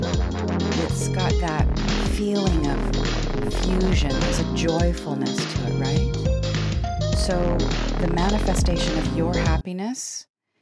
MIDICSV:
0, 0, Header, 1, 7, 480
1, 0, Start_track
1, 0, Key_signature, -4, "minor"
1, 0, Tempo, 582524
1, 114, Time_signature, 4, 2, 24, 8
1, 7919, End_track
2, 0, Start_track
2, 0, Title_t, "Digital synth lead"
2, 0, Program_c, 0, 84
2, 19, Note_on_c, 0, 72, 92
2, 105, Note_off_c, 0, 72, 0
2, 834, Note_on_c, 0, 70, 96
2, 1077, Note_off_c, 0, 70, 0
2, 1082, Note_on_c, 0, 68, 98
2, 1211, Note_off_c, 0, 68, 0
2, 1942, Note_on_c, 0, 65, 94
2, 2275, Note_off_c, 0, 65, 0
2, 3377, Note_on_c, 0, 72, 90
2, 3439, Note_off_c, 0, 72, 0
2, 3475, Note_on_c, 0, 72, 81
2, 3567, Note_off_c, 0, 72, 0
2, 3861, Note_on_c, 0, 72, 90
2, 3947, Note_off_c, 0, 72, 0
2, 4673, Note_on_c, 0, 70, 95
2, 5134, Note_off_c, 0, 70, 0
2, 5157, Note_on_c, 0, 72, 90
2, 5248, Note_off_c, 0, 72, 0
2, 5299, Note_on_c, 0, 72, 76
2, 5360, Note_off_c, 0, 72, 0
2, 5635, Note_on_c, 0, 77, 99
2, 5750, Note_off_c, 0, 77, 0
2, 5776, Note_on_c, 0, 75, 99
2, 6112, Note_off_c, 0, 75, 0
2, 7217, Note_on_c, 0, 72, 90
2, 7278, Note_off_c, 0, 72, 0
2, 7312, Note_on_c, 0, 72, 81
2, 7406, Note_off_c, 0, 72, 0
2, 7704, Note_on_c, 0, 72, 92
2, 7788, Note_off_c, 0, 72, 0
2, 7919, End_track
3, 0, Start_track
3, 0, Title_t, "Tine electric piano"
3, 0, Program_c, 1, 4
3, 0, Note_on_c, 1, 56, 77
3, 0, Note_on_c, 1, 60, 72
3, 0, Note_on_c, 1, 63, 71
3, 0, Note_on_c, 1, 67, 86
3, 332, Note_off_c, 1, 56, 0
3, 332, Note_off_c, 1, 60, 0
3, 332, Note_off_c, 1, 63, 0
3, 332, Note_off_c, 1, 67, 0
3, 353, Note_on_c, 1, 60, 76
3, 354, Note_on_c, 1, 56, 83
3, 354, Note_on_c, 1, 63, 79
3, 354, Note_on_c, 1, 67, 90
3, 463, Note_off_c, 1, 56, 0
3, 463, Note_off_c, 1, 60, 0
3, 463, Note_off_c, 1, 63, 0
3, 463, Note_off_c, 1, 67, 0
3, 498, Note_on_c, 1, 56, 102
3, 498, Note_on_c, 1, 63, 90
3, 498, Note_on_c, 1, 67, 119
3, 499, Note_on_c, 1, 60, 97
3, 622, Note_off_c, 1, 67, 0
3, 623, Note_off_c, 1, 56, 0
3, 623, Note_off_c, 1, 60, 0
3, 623, Note_off_c, 1, 63, 0
3, 831, Note_on_c, 1, 60, 69
3, 831, Note_on_c, 1, 63, 69
3, 832, Note_on_c, 1, 56, 74
3, 832, Note_on_c, 1, 68, 78
3, 941, Note_off_c, 1, 63, 0
3, 942, Note_off_c, 1, 56, 0
3, 942, Note_off_c, 1, 60, 0
3, 942, Note_off_c, 1, 68, 0
3, 1216, Note_on_c, 1, 60, 70
3, 1216, Note_on_c, 1, 63, 68
3, 1217, Note_on_c, 1, 56, 76
3, 1217, Note_on_c, 1, 67, 83
3, 1288, Note_off_c, 1, 60, 0
3, 1288, Note_off_c, 1, 63, 0
3, 1289, Note_off_c, 1, 56, 0
3, 1289, Note_off_c, 1, 67, 0
3, 1455, Note_on_c, 1, 56, 81
3, 1456, Note_on_c, 1, 60, 71
3, 1456, Note_on_c, 1, 63, 73
3, 1456, Note_on_c, 1, 67, 87
3, 1538, Note_off_c, 1, 56, 0
3, 1538, Note_off_c, 1, 60, 0
3, 1538, Note_off_c, 1, 63, 0
3, 1538, Note_off_c, 1, 67, 0
3, 1552, Note_on_c, 1, 56, 79
3, 1552, Note_on_c, 1, 60, 70
3, 1552, Note_on_c, 1, 63, 72
3, 1552, Note_on_c, 1, 67, 92
3, 1903, Note_off_c, 1, 56, 0
3, 1903, Note_off_c, 1, 60, 0
3, 1903, Note_off_c, 1, 63, 0
3, 1903, Note_off_c, 1, 67, 0
3, 1936, Note_on_c, 1, 56, 87
3, 1937, Note_on_c, 1, 60, 82
3, 1937, Note_on_c, 1, 63, 75
3, 1937, Note_on_c, 1, 68, 95
3, 2009, Note_off_c, 1, 56, 0
3, 2009, Note_off_c, 1, 60, 0
3, 2009, Note_off_c, 1, 63, 0
3, 2009, Note_off_c, 1, 68, 0
3, 2272, Note_on_c, 1, 56, 80
3, 2272, Note_on_c, 1, 63, 76
3, 2272, Note_on_c, 1, 67, 90
3, 2273, Note_on_c, 1, 60, 78
3, 2396, Note_off_c, 1, 56, 0
3, 2396, Note_off_c, 1, 63, 0
3, 2396, Note_off_c, 1, 67, 0
3, 2397, Note_off_c, 1, 60, 0
3, 2417, Note_on_c, 1, 56, 86
3, 2418, Note_on_c, 1, 60, 81
3, 2418, Note_on_c, 1, 68, 92
3, 2419, Note_on_c, 1, 63, 82
3, 2489, Note_off_c, 1, 56, 0
3, 2489, Note_off_c, 1, 60, 0
3, 2490, Note_off_c, 1, 63, 0
3, 2490, Note_off_c, 1, 68, 0
3, 2753, Note_on_c, 1, 56, 96
3, 2753, Note_on_c, 1, 60, 89
3, 2754, Note_on_c, 1, 63, 84
3, 2754, Note_on_c, 1, 68, 110
3, 2862, Note_off_c, 1, 60, 0
3, 2863, Note_off_c, 1, 56, 0
3, 2863, Note_off_c, 1, 63, 0
3, 2863, Note_off_c, 1, 68, 0
3, 3378, Note_on_c, 1, 56, 74
3, 3379, Note_on_c, 1, 63, 71
3, 3379, Note_on_c, 1, 67, 87
3, 3380, Note_on_c, 1, 60, 74
3, 3691, Note_off_c, 1, 56, 0
3, 3691, Note_off_c, 1, 60, 0
3, 3691, Note_off_c, 1, 63, 0
3, 3691, Note_off_c, 1, 67, 0
3, 3713, Note_on_c, 1, 63, 69
3, 3713, Note_on_c, 1, 67, 86
3, 3714, Note_on_c, 1, 56, 78
3, 3714, Note_on_c, 1, 60, 70
3, 4170, Note_off_c, 1, 63, 0
3, 4171, Note_off_c, 1, 56, 0
3, 4171, Note_off_c, 1, 60, 0
3, 4171, Note_off_c, 1, 67, 0
3, 4194, Note_on_c, 1, 56, 87
3, 4194, Note_on_c, 1, 63, 78
3, 4195, Note_on_c, 1, 60, 75
3, 4195, Note_on_c, 1, 67, 94
3, 4303, Note_off_c, 1, 56, 0
3, 4303, Note_off_c, 1, 60, 0
3, 4303, Note_off_c, 1, 63, 0
3, 4303, Note_off_c, 1, 67, 0
3, 4337, Note_on_c, 1, 60, 95
3, 4338, Note_on_c, 1, 56, 101
3, 4338, Note_on_c, 1, 63, 94
3, 4338, Note_on_c, 1, 67, 110
3, 4462, Note_off_c, 1, 56, 0
3, 4462, Note_off_c, 1, 60, 0
3, 4462, Note_off_c, 1, 63, 0
3, 4462, Note_off_c, 1, 67, 0
3, 4673, Note_on_c, 1, 56, 76
3, 4673, Note_on_c, 1, 60, 69
3, 4673, Note_on_c, 1, 63, 67
3, 4673, Note_on_c, 1, 68, 81
3, 4782, Note_off_c, 1, 60, 0
3, 4782, Note_off_c, 1, 63, 0
3, 4783, Note_off_c, 1, 56, 0
3, 4783, Note_off_c, 1, 68, 0
3, 5058, Note_on_c, 1, 67, 86
3, 5059, Note_on_c, 1, 56, 74
3, 5059, Note_on_c, 1, 60, 71
3, 5060, Note_on_c, 1, 63, 71
3, 5130, Note_off_c, 1, 56, 0
3, 5130, Note_off_c, 1, 60, 0
3, 5130, Note_off_c, 1, 63, 0
3, 5130, Note_off_c, 1, 67, 0
3, 6113, Note_on_c, 1, 56, 83
3, 6113, Note_on_c, 1, 60, 77
3, 6113, Note_on_c, 1, 63, 77
3, 6113, Note_on_c, 1, 67, 91
3, 6237, Note_off_c, 1, 56, 0
3, 6237, Note_off_c, 1, 60, 0
3, 6237, Note_off_c, 1, 63, 0
3, 6237, Note_off_c, 1, 67, 0
3, 6259, Note_on_c, 1, 56, 85
3, 6259, Note_on_c, 1, 60, 83
3, 6259, Note_on_c, 1, 63, 79
3, 6259, Note_on_c, 1, 68, 100
3, 6330, Note_off_c, 1, 56, 0
3, 6330, Note_off_c, 1, 60, 0
3, 6330, Note_off_c, 1, 63, 0
3, 6330, Note_off_c, 1, 68, 0
3, 6595, Note_on_c, 1, 56, 97
3, 6595, Note_on_c, 1, 60, 91
3, 6595, Note_on_c, 1, 63, 90
3, 6595, Note_on_c, 1, 68, 107
3, 6703, Note_off_c, 1, 56, 0
3, 6703, Note_off_c, 1, 63, 0
3, 6703, Note_off_c, 1, 68, 0
3, 6704, Note_off_c, 1, 60, 0
3, 7219, Note_on_c, 1, 63, 71
3, 7219, Note_on_c, 1, 67, 85
3, 7220, Note_on_c, 1, 56, 77
3, 7220, Note_on_c, 1, 60, 70
3, 7531, Note_off_c, 1, 56, 0
3, 7531, Note_off_c, 1, 60, 0
3, 7531, Note_off_c, 1, 63, 0
3, 7531, Note_off_c, 1, 67, 0
3, 7553, Note_on_c, 1, 56, 77
3, 7553, Note_on_c, 1, 60, 70
3, 7553, Note_on_c, 1, 63, 76
3, 7553, Note_on_c, 1, 67, 85
3, 7919, Note_off_c, 1, 56, 0
3, 7919, Note_off_c, 1, 60, 0
3, 7919, Note_off_c, 1, 63, 0
3, 7919, Note_off_c, 1, 67, 0
3, 7919, End_track
4, 0, Start_track
4, 0, Title_t, "Ambient pad"
4, 0, Program_c, 2, 92
4, 0, Note_on_c, 2, 51, 89
4, 0, Note_on_c, 2, 56, 82
4, 0, Note_on_c, 2, 70, 102
4, 2029, Note_off_c, 2, 70, 0
4, 2033, Note_on_c, 2, 65, 100
4, 5870, Note_off_c, 2, 65, 0
4, 5871, Note_on_c, 2, 60, 100
4, 7919, Note_off_c, 2, 51, 0
4, 7919, Note_off_c, 2, 56, 0
4, 7919, Note_off_c, 2, 60, 0
4, 7919, End_track
5, 0, Start_track
5, 0, Title_t, "Slap bass"
5, 0, Program_c, 3, 36
5, 737, Note_on_c, 3, 29, 98
5, 1058, Note_off_c, 3, 29, 0
5, 3615, Note_on_c, 3, 34, 99
5, 3833, Note_off_c, 3, 34, 0
5, 4575, Note_on_c, 3, 29, 98
5, 5034, Note_off_c, 3, 29, 0
5, 5054, Note_on_c, 3, 32, 101
5, 5753, Note_off_c, 3, 32, 0
5, 5777, Note_on_c, 3, 32, 94
5, 5858, Note_off_c, 3, 32, 0
5, 7460, Note_on_c, 3, 34, 104
5, 7676, Note_off_c, 3, 34, 0
5, 7794, Note_on_c, 3, 29, 92
5, 7916, Note_off_c, 3, 29, 0
5, 7919, End_track
6, 0, Start_track
6, 0, Title_t, "Wobble bass"
6, 0, Program_c, 4, 39
6, 17, Note_on_c, 4, 41, 99
6, 511, Note_off_c, 4, 41, 0
6, 511, Note_on_c, 4, 40, 99
6, 715, Note_off_c, 4, 40, 0
6, 1313, Note_on_c, 4, 27, 102
6, 1778, Note_off_c, 4, 27, 0
6, 2032, Note_on_c, 4, 29, 96
6, 2155, Note_off_c, 4, 29, 0
6, 2178, Note_on_c, 4, 27, 96
6, 2875, Note_off_c, 4, 27, 0
6, 2900, Note_on_c, 4, 29, 100
6, 3356, Note_off_c, 4, 29, 0
6, 3380, Note_on_c, 4, 27, 103
6, 3596, Note_off_c, 4, 27, 0
6, 5874, Note_on_c, 4, 29, 95
6, 5996, Note_off_c, 4, 29, 0
6, 6021, Note_on_c, 4, 27, 98
6, 6516, Note_off_c, 4, 27, 0
6, 6516, Note_on_c, 4, 26, 98
6, 6717, Note_off_c, 4, 26, 0
6, 6741, Note_on_c, 4, 29, 102
6, 7197, Note_off_c, 4, 29, 0
6, 7220, Note_on_c, 4, 27, 106
6, 7436, Note_off_c, 4, 27, 0
6, 7700, Note_on_c, 4, 32, 98
6, 7779, Note_off_c, 4, 32, 0
6, 7919, End_track
7, 0, Start_track
7, 0, Title_t, "Drums"
7, 22, Note_on_c, 9, 54, 79
7, 105, Note_off_c, 9, 54, 0
7, 112, Note_on_c, 9, 36, 125
7, 112, Note_on_c, 9, 42, 78
7, 115, Note_on_c, 9, 54, 69
7, 194, Note_off_c, 9, 42, 0
7, 195, Note_off_c, 9, 36, 0
7, 197, Note_off_c, 9, 54, 0
7, 258, Note_on_c, 9, 42, 24
7, 260, Note_on_c, 9, 54, 40
7, 320, Note_off_c, 9, 42, 0
7, 320, Note_on_c, 9, 42, 35
7, 342, Note_off_c, 9, 54, 0
7, 397, Note_off_c, 9, 42, 0
7, 397, Note_on_c, 9, 42, 41
7, 479, Note_off_c, 9, 42, 0
7, 492, Note_on_c, 9, 54, 74
7, 495, Note_on_c, 9, 40, 53
7, 495, Note_on_c, 9, 42, 38
7, 574, Note_off_c, 9, 54, 0
7, 577, Note_off_c, 9, 40, 0
7, 577, Note_off_c, 9, 42, 0
7, 591, Note_on_c, 9, 38, 126
7, 591, Note_on_c, 9, 42, 82
7, 591, Note_on_c, 9, 54, 71
7, 673, Note_off_c, 9, 38, 0
7, 673, Note_off_c, 9, 42, 0
7, 673, Note_off_c, 9, 54, 0
7, 736, Note_on_c, 9, 42, 51
7, 741, Note_on_c, 9, 54, 42
7, 818, Note_off_c, 9, 42, 0
7, 823, Note_off_c, 9, 54, 0
7, 983, Note_on_c, 9, 54, 88
7, 1065, Note_off_c, 9, 54, 0
7, 1069, Note_on_c, 9, 54, 73
7, 1071, Note_on_c, 9, 42, 80
7, 1073, Note_on_c, 9, 36, 114
7, 1152, Note_off_c, 9, 54, 0
7, 1153, Note_off_c, 9, 42, 0
7, 1155, Note_off_c, 9, 36, 0
7, 1218, Note_on_c, 9, 42, 55
7, 1218, Note_on_c, 9, 54, 41
7, 1300, Note_off_c, 9, 42, 0
7, 1301, Note_off_c, 9, 54, 0
7, 1313, Note_on_c, 9, 36, 121
7, 1395, Note_off_c, 9, 36, 0
7, 1453, Note_on_c, 9, 54, 91
7, 1457, Note_on_c, 9, 38, 38
7, 1536, Note_off_c, 9, 54, 0
7, 1540, Note_off_c, 9, 38, 0
7, 1549, Note_on_c, 9, 54, 73
7, 1553, Note_on_c, 9, 38, 120
7, 1553, Note_on_c, 9, 42, 78
7, 1632, Note_off_c, 9, 54, 0
7, 1635, Note_off_c, 9, 38, 0
7, 1635, Note_off_c, 9, 42, 0
7, 1696, Note_on_c, 9, 54, 40
7, 1698, Note_on_c, 9, 42, 55
7, 1699, Note_on_c, 9, 36, 68
7, 1779, Note_off_c, 9, 54, 0
7, 1780, Note_off_c, 9, 42, 0
7, 1781, Note_off_c, 9, 36, 0
7, 1792, Note_on_c, 9, 40, 39
7, 1875, Note_off_c, 9, 40, 0
7, 1939, Note_on_c, 9, 54, 82
7, 2021, Note_off_c, 9, 54, 0
7, 2031, Note_on_c, 9, 54, 60
7, 2034, Note_on_c, 9, 36, 122
7, 2034, Note_on_c, 9, 42, 81
7, 2114, Note_off_c, 9, 54, 0
7, 2116, Note_off_c, 9, 36, 0
7, 2116, Note_off_c, 9, 42, 0
7, 2178, Note_on_c, 9, 42, 53
7, 2179, Note_on_c, 9, 54, 44
7, 2260, Note_off_c, 9, 42, 0
7, 2262, Note_off_c, 9, 54, 0
7, 2417, Note_on_c, 9, 54, 85
7, 2418, Note_on_c, 9, 40, 54
7, 2418, Note_on_c, 9, 42, 36
7, 2500, Note_off_c, 9, 54, 0
7, 2501, Note_off_c, 9, 40, 0
7, 2501, Note_off_c, 9, 42, 0
7, 2512, Note_on_c, 9, 54, 75
7, 2514, Note_on_c, 9, 38, 127
7, 2514, Note_on_c, 9, 42, 83
7, 2595, Note_off_c, 9, 54, 0
7, 2596, Note_off_c, 9, 38, 0
7, 2596, Note_off_c, 9, 42, 0
7, 2658, Note_on_c, 9, 54, 41
7, 2660, Note_on_c, 9, 42, 54
7, 2740, Note_off_c, 9, 54, 0
7, 2742, Note_off_c, 9, 42, 0
7, 2890, Note_on_c, 9, 54, 75
7, 2973, Note_off_c, 9, 54, 0
7, 2988, Note_on_c, 9, 54, 64
7, 2993, Note_on_c, 9, 42, 80
7, 3071, Note_off_c, 9, 54, 0
7, 3076, Note_off_c, 9, 42, 0
7, 3135, Note_on_c, 9, 54, 41
7, 3138, Note_on_c, 9, 42, 52
7, 3218, Note_off_c, 9, 54, 0
7, 3220, Note_off_c, 9, 42, 0
7, 3234, Note_on_c, 9, 36, 114
7, 3316, Note_off_c, 9, 36, 0
7, 3379, Note_on_c, 9, 54, 83
7, 3461, Note_off_c, 9, 54, 0
7, 3472, Note_on_c, 9, 38, 120
7, 3472, Note_on_c, 9, 42, 76
7, 3474, Note_on_c, 9, 54, 70
7, 3555, Note_off_c, 9, 38, 0
7, 3555, Note_off_c, 9, 42, 0
7, 3556, Note_off_c, 9, 54, 0
7, 3617, Note_on_c, 9, 42, 52
7, 3624, Note_on_c, 9, 54, 42
7, 3700, Note_off_c, 9, 42, 0
7, 3706, Note_off_c, 9, 54, 0
7, 3858, Note_on_c, 9, 54, 79
7, 3941, Note_off_c, 9, 54, 0
7, 3951, Note_on_c, 9, 54, 59
7, 3954, Note_on_c, 9, 36, 114
7, 3954, Note_on_c, 9, 42, 77
7, 4033, Note_off_c, 9, 54, 0
7, 4036, Note_off_c, 9, 36, 0
7, 4036, Note_off_c, 9, 42, 0
7, 4099, Note_on_c, 9, 42, 54
7, 4101, Note_on_c, 9, 54, 39
7, 4181, Note_off_c, 9, 42, 0
7, 4183, Note_off_c, 9, 54, 0
7, 4333, Note_on_c, 9, 54, 75
7, 4340, Note_on_c, 9, 40, 58
7, 4340, Note_on_c, 9, 42, 37
7, 4416, Note_off_c, 9, 54, 0
7, 4423, Note_off_c, 9, 40, 0
7, 4423, Note_off_c, 9, 42, 0
7, 4435, Note_on_c, 9, 38, 118
7, 4435, Note_on_c, 9, 42, 81
7, 4435, Note_on_c, 9, 54, 70
7, 4517, Note_off_c, 9, 38, 0
7, 4517, Note_off_c, 9, 42, 0
7, 4517, Note_off_c, 9, 54, 0
7, 4580, Note_on_c, 9, 42, 51
7, 4582, Note_on_c, 9, 54, 38
7, 4662, Note_off_c, 9, 42, 0
7, 4664, Note_off_c, 9, 54, 0
7, 4817, Note_on_c, 9, 54, 79
7, 4899, Note_off_c, 9, 54, 0
7, 4913, Note_on_c, 9, 36, 107
7, 4915, Note_on_c, 9, 42, 78
7, 4918, Note_on_c, 9, 54, 66
7, 4996, Note_off_c, 9, 36, 0
7, 4997, Note_off_c, 9, 42, 0
7, 5000, Note_off_c, 9, 54, 0
7, 5059, Note_on_c, 9, 54, 42
7, 5060, Note_on_c, 9, 42, 52
7, 5141, Note_off_c, 9, 54, 0
7, 5142, Note_off_c, 9, 42, 0
7, 5154, Note_on_c, 9, 36, 107
7, 5236, Note_off_c, 9, 36, 0
7, 5297, Note_on_c, 9, 54, 87
7, 5301, Note_on_c, 9, 38, 38
7, 5380, Note_off_c, 9, 54, 0
7, 5384, Note_off_c, 9, 38, 0
7, 5390, Note_on_c, 9, 54, 67
7, 5393, Note_on_c, 9, 38, 114
7, 5393, Note_on_c, 9, 42, 77
7, 5473, Note_off_c, 9, 54, 0
7, 5476, Note_off_c, 9, 38, 0
7, 5476, Note_off_c, 9, 42, 0
7, 5539, Note_on_c, 9, 36, 65
7, 5539, Note_on_c, 9, 42, 54
7, 5539, Note_on_c, 9, 54, 39
7, 5621, Note_off_c, 9, 36, 0
7, 5621, Note_off_c, 9, 42, 0
7, 5622, Note_off_c, 9, 54, 0
7, 5633, Note_on_c, 9, 40, 40
7, 5715, Note_off_c, 9, 40, 0
7, 5775, Note_on_c, 9, 54, 79
7, 5858, Note_off_c, 9, 54, 0
7, 5866, Note_on_c, 9, 54, 67
7, 5872, Note_on_c, 9, 42, 81
7, 5874, Note_on_c, 9, 36, 118
7, 5948, Note_off_c, 9, 54, 0
7, 5955, Note_off_c, 9, 42, 0
7, 5956, Note_off_c, 9, 36, 0
7, 6018, Note_on_c, 9, 54, 37
7, 6020, Note_on_c, 9, 42, 54
7, 6101, Note_off_c, 9, 54, 0
7, 6102, Note_off_c, 9, 42, 0
7, 6257, Note_on_c, 9, 54, 80
7, 6261, Note_on_c, 9, 40, 60
7, 6261, Note_on_c, 9, 42, 39
7, 6340, Note_off_c, 9, 54, 0
7, 6343, Note_off_c, 9, 40, 0
7, 6343, Note_off_c, 9, 42, 0
7, 6351, Note_on_c, 9, 54, 72
7, 6356, Note_on_c, 9, 38, 111
7, 6356, Note_on_c, 9, 42, 82
7, 6433, Note_off_c, 9, 54, 0
7, 6438, Note_off_c, 9, 38, 0
7, 6438, Note_off_c, 9, 42, 0
7, 6494, Note_on_c, 9, 54, 34
7, 6498, Note_on_c, 9, 42, 51
7, 6577, Note_off_c, 9, 54, 0
7, 6581, Note_off_c, 9, 42, 0
7, 6740, Note_on_c, 9, 54, 76
7, 6822, Note_off_c, 9, 54, 0
7, 6830, Note_on_c, 9, 54, 61
7, 6833, Note_on_c, 9, 42, 78
7, 6912, Note_off_c, 9, 54, 0
7, 6916, Note_off_c, 9, 42, 0
7, 6975, Note_on_c, 9, 54, 40
7, 6980, Note_on_c, 9, 42, 56
7, 7057, Note_off_c, 9, 54, 0
7, 7062, Note_off_c, 9, 42, 0
7, 7075, Note_on_c, 9, 36, 112
7, 7157, Note_off_c, 9, 36, 0
7, 7220, Note_on_c, 9, 54, 80
7, 7302, Note_off_c, 9, 54, 0
7, 7312, Note_on_c, 9, 54, 66
7, 7313, Note_on_c, 9, 38, 114
7, 7313, Note_on_c, 9, 42, 76
7, 7395, Note_off_c, 9, 54, 0
7, 7396, Note_off_c, 9, 38, 0
7, 7396, Note_off_c, 9, 42, 0
7, 7458, Note_on_c, 9, 42, 55
7, 7459, Note_on_c, 9, 54, 39
7, 7540, Note_off_c, 9, 42, 0
7, 7541, Note_off_c, 9, 54, 0
7, 7690, Note_on_c, 9, 54, 84
7, 7773, Note_off_c, 9, 54, 0
7, 7792, Note_on_c, 9, 42, 80
7, 7795, Note_on_c, 9, 36, 117
7, 7797, Note_on_c, 9, 54, 69
7, 7874, Note_off_c, 9, 42, 0
7, 7878, Note_off_c, 9, 36, 0
7, 7879, Note_off_c, 9, 54, 0
7, 7919, End_track
0, 0, End_of_file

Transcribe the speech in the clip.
It's got that feeling of fusion, there's a joyfulness to it, right? So the manifestation of your happiness